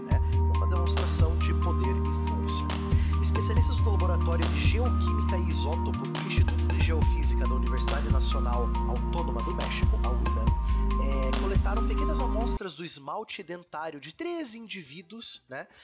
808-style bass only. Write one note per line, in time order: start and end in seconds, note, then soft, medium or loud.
0.11 0.32 D#2 loud
0.33 1.16 D#2 loud
1.19 2.88 D#2 loud
2.92 3.36 D#2 loud
3.35 3.47 G2 medium
3.46 3.56 D#2 loud
3.56 3.77 D#2 loud
3.78 4.61 D#2 loud
4.64 5.95 D#2 loud
5.94 6.35 D#3 loud
6.37 6.79 D#2 loud
6.80 7.01 D#2 loud
7.02 7.22 A#1 loud
7.23 8.06 A#1 loud
8.10 9.78 A#1 loud
9.83 10.27 A#1 loud
10.25 10.38 D2 loud
10.36 10.47 A#1 loud
10.47 10.68 G#1 loud
10.69 11.52 G#1 loud
11.55 12.57 G#1 loud